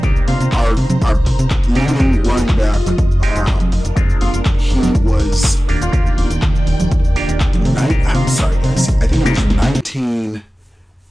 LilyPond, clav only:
\new Staff \with { instrumentName = "Clav" } { \time 4/4 \key c \minor \tempo 4 = 122 <bes d' ees' g'>2.~ <bes d' ees' g'>8 <bes d' ees' g'>8 | <aes c' ees' g'>2~ <aes c' ees' g'>8 <aes c' ees' g'>4 r8 | <aes c' d' f'>2.~ <aes c' d' f'>8 <bes d' f' g'>8 | <bes d' f' g'>2~ <bes d' f' g'>8 <bes d' f' g'>4 r8 |
<bes d' ees' g'>2~ <bes d' ees' g'>8. <bes d' ees' g'>4~ <bes d' ees' g'>16 | }